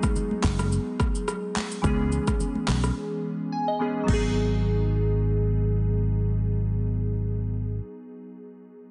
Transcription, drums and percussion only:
0.03 kick, cross-stick, high conga, shaker
0.16 low conga, shaker
0.31 high conga
0.44 kick, cross-stick, clap, open hi-hat, high conga, low conga, shaker
0.59 cross-stick, shaker
0.72 shaker
1.00 kick, cross-stick, high conga, shaker
1.15 shaker
1.28 cross-stick, shaker
1.56 clap, open hi-hat, high conga, shaker
1.71 shaker
1.84 kick, cross-stick, low conga, shaker
1.99 high conga
2.12 shaker
2.27 kick, cross-stick, high conga, shaker
2.40 low conga, shaker
2.55 high conga
2.68 cross-stick, clap, open hi-hat, high conga, low conga, shaker
2.84 cross-stick, shaker
4.08 kick, crash, high conga

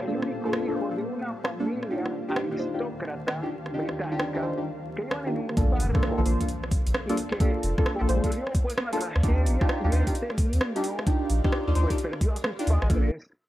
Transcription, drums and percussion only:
0.22 cross-stick
0.53 cross-stick
1.45 cross-stick
1.83 cross-stick
2.06 cross-stick
2.36 cross-stick
3.05 cross-stick
3.28 cross-stick
3.66 cross-stick
3.89 cross-stick
4.20 cross-stick
5.11 cross-stick
5.49 cross-stick
5.57 kick, closed hi-hat
5.80 open hi-hat
5.95 kick, cross-stick
6.03 cross-stick
6.26 open hi-hat
6.41 kick, closed hi-hat
6.49 closed hi-hat
6.64 cross-stick
6.71 kick, open hi-hat
6.87 closed hi-hat
6.94 cross-stick
7.09 closed hi-hat
7.17 open hi-hat
7.32 cross-stick
7.40 kick, closed hi-hat
7.63 open hi-hat
7.78 kick, cross-stick
7.86 cross-stick
8.09 open hi-hat
8.24 kick, closed hi-hat
8.32 closed hi-hat
8.47 cross-stick
8.55 kick, open hi-hat
8.70 closed hi-hat
8.78 cross-stick
8.93 closed hi-hat
9.01 open hi-hat
9.16 cross-stick
9.23 kick, closed hi-hat
9.46 open hi-hat
9.61 kick, cross-stick
9.69 cross-stick
9.92 open hi-hat
10.07 kick, closed hi-hat
10.15 closed hi-hat
10.30 cross-stick
10.38 kick, open hi-hat
10.53 closed hi-hat
10.61 cross-stick
10.76 closed hi-hat
10.84 open hi-hat
10.99 cross-stick
11.07 kick, closed hi-hat
11.30 open hi-hat
11.44 kick, cross-stick
11.52 cross-stick
11.75 open hi-hat
11.90 kick, closed hi-hat
11.98 closed hi-hat
12.13 cross-stick
12.21 kick, open hi-hat
12.36 closed hi-hat
12.44 cross-stick
12.59 closed hi-hat
12.67 open hi-hat
12.82 cross-stick
12.90 kick, closed hi-hat

